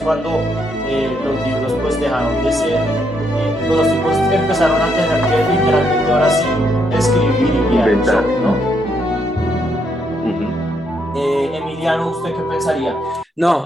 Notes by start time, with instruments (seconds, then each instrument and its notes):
Already playing: double bass section A1, french horn section A3 C4, violin section D5
0.00 viola section A3 E4, cello section D4
0.12 viola section C4 A4
0.20 double bass section A1, french horn section A3 C4, cello section E4, violin section E5
0.25 viola section A3 E4
0.36 viola section C4 A4
0.48 viola section A3 E4
0.58 viola section C4 A4, cello section F#4, violin section F#5
0.71 double bass section A1, viola section A3 E4, french horn section A3 C4, cello section E4, violin section E5
0.84 viola section C4 A4
0.95 viola section A3 E4
1.07 cello section C4, viola section C4 A4, violin section C5
1.19 double bass section A1, viola section A3 E4, cello section D4, violin section D5
1.31 viola section C4 A4, cello section E4, violin section E5
1.42 viola section A3 E4
1.55 viola section C4 A4
1.67 double bass section B1, timpani B2, french horn section G#3 D4, cello section B3, viola section B3 E4, violin section B4
1.78 viola section D4 G#4, cello section D4, violin section D5
1.91 viola section B3 E4
2.04 viola section D4 G#4
2.14 double bass section B1, french horn section G#3 D4, viola section B3 E4, cello section E4, violin section E5
2.28 viola section D4 G#4
2.39 french horn section F3, viola section B3 E4
2.52 viola section D4 G#4
2.63 double bass section A1, french horn section E3 C4, viola section A3 E4
2.75 viola section C4 A4
2.85 viola section A3 E4, cello section D4, violin section D5
2.97 cello section C4, viola section C4 A4, violin section C5
3.09 double bass section A1, viola section A3 E4, cello section D4, violin section D5
3.20 viola section C4 A4
3.33 viola section A3 E4
3.44 viola section C4 A4
3.56 double bass section G1, french horn section E3 B3, viola section G3 E4, cello section E4, violin section E5
3.68 viola section B3 G4
3.81 viola section G3 E4
3.92 viola section B3 G4
4.04 double bass section G1, french horn section E3 B3, viola section G3 E4, cello section G4, violin section G5
4.16 viola section B3 G4
4.28 viola section G3 E4
4.40 viola section B3 G4
4.52 double bass section A1, french horn section E3 C4, viola section A3 E4, cello section E4, violin section E5
4.64 viola section C4 A4
4.76 viola section A3 E4
4.88 viola section C4 A4
4.99 double bass section A1, viola section A3 E4
5.11 viola section C4 A4
5.23 viola section A3 E4, cello section F#4, violin section F#5
5.36 viola section C4 A4
5.48 double bass section G1, french horn section E3 B3, viola section G3 E4, cello section G4, violin section G5
5.60 viola section B3 G4
5.72 viola section G3 E4
5.84 viola section B3 G4, cello section F#4, violin section F#5
5.95 double bass section G1, viola section G3 E4
6.06 viola section B3 G4
6.17 viola section G3 E4, cello section E4, violin section E5
6.31 viola section B3 G4
6.42 double bass section A1, french horn section F#3 C4, viola section A3 F#4, cello section C4, violin section C5
6.55 viola section F#3 A4
6.67 viola section A3 F#4
6.80 viola section F#3 A4
6.92 double bass section A1, french horn section F#3 C4, viola section A3 F#4, cello section A3, violin section A4
7.04 viola section F#3 A4, cello section B3, violin section B4
7.16 viola section A3 F#4
7.27 viola section F#3 A4, cello section C4, violin section C5
7.39 double bass section B1, timpani B2, viola section D#3 D#4, french horn section F#3 D#4, cello section B3, violin section B4
7.51 viola section F#3 F#4
7.62 viola section D#3 D#4, cello section A3, violin section A4
7.74 viola section F#3 F#4
7.86 double bass section B1, viola section D#3 D#4, french horn section F#3 D#4, cello section B3, violin section B4
7.90 violin section B4
7.98 viola section F#3 F#4
8.10 viola section D#3 D#4
8.22 viola section F#3 F#4, cello section C4, violin section C5
8.35 double bass section C2, french horn section A3 E4, cello section B3, viola section C4 E4, violin section B4
8.47 viola section A3 C4
8.60 cello section A3, viola section C4 E4, violin section A4
8.73 viola section A3 C4
8.84 double bass section B1, cello section G3, french horn section A3 D#4, viola section B3 D#4, violin section G4
8.97 cello section F#3, viola section A3 F#4, violin section F#4
9.11 viola section B3 D#4
9.22 viola section A3 F#4
9.34 double bass section E2, timpani E2, viola section E3 B3, cello section F#3, french horn section G3 E4, violin section F#4
9.48 viola section G3 E4
9.61 viola section E3 B3
9.73 viola section G3 E4
9.85 double bass section E2, cello section E3, viola section E3 B3, french horn section G3 E4, violin section E4
9.98 viola section G3 E4
10.11 viola section E3 B3
10.23 viola section G3 E4
10.36 double bass section E2, viola section E3 B3
10.48 viola section G3 E4
10.61 viola section E3 B3
10.73 viola section G3 E4
10.86 double bass section E2, viola section E3 B3, flute A5
10.98 viola section G3 E4, flute B5
11.12 viola section E3 B3
11.23 viola section G3 E4, flute C6
11.35 double bass section E1, cello section E2, viola section E4, french horn section E4, violin section B4 G5, flute B5
11.59 violin section G4 E5, viola section G4, flute A5
11.83 viola section E4, french horn section G4, violin section B4 G5, flute B5
12.07 viola section G4, violin section G4 E5
12.20 flute C6
12.31 viola section E4, violin section B4 G5, flute B5
12.55 viola section G4, violin section G4 E5
12.68 flute G5
12.79 viola section E4, violin section B4 G5, flute A5
12.92 flute B5
13.04 viola section G4, violin section G4 E5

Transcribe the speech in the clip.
cuando eh, los libros pues dejaron de ser, eh, los tipos empezaron a tener que literalmente ahora sí escribir y guiar el show, ¿no? Uh -huh. eh, Emiliano, ¿usted qué pensaría? No,